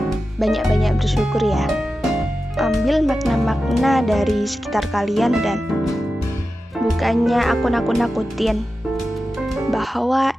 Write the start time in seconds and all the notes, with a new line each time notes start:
Already playing: A1 D#3 G#3 C#4 F#4
0.11 G#1, ride
0.47 D#4 D#5
0.64 F#1 F#4 F#5, hi-hat pedal, ride
1.16 C#2 G#4 G#5, snare, ride
1.51 D#3 G#3 C#4 F4, kick
1.69 A#1 D#4 D#5, hi-hat pedal, ride
2.04 D#3 G#3 C#4 F4 F5, snare, ride
2.21 F#1
2.57 D#4 D#5
2.74 G#1, hi-hat pedal, ride
3.09 C#4 C#5, ride
3.25 C#2 D#3 G#3 C#4 F4, ride
3.62 A#3 A#4
3.77 F2 A#4, hi-hat pedal, ride
3.81 A#3
4.12 C4 C5, kick, ride
4.29 G2, ride
4.65 D4 D5, muted upright bass stroke
4.82 F2, hi-hat pedal, ride
5.16 D3 G3 C4 E4, ride
5.33 E2 E4 E5, snare
5.52 high tom
5.69 D3 G3 C4 E4, high tom
5.86 G2, snare, hi-hat pedal
6.21 kick, crash
6.37 F2
6.75 A3 E4 F4 A4
6.89 E2, hi-hat pedal, ride
7.26 B3 B4
7.41 D2, ride
7.45 C4 G4 A4 C5
7.60 C2
7.77 A1 D3 G3 C4 E4
7.95 A#1, hi-hat pedal, ride
8.30 ride
8.46 A1, ride
8.85 A3 E4 F4 A4
8.99 G1, hi-hat pedal, ride
9.34 C4 C5, ride
9.51 A1, ride
9.56 C#4 G4 A4 C#5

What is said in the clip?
Banyak-banyak bersyukur ya. Ambil makna-makna dari sekitar kalian dan bukannya aku nakut-nakutin. Bahwa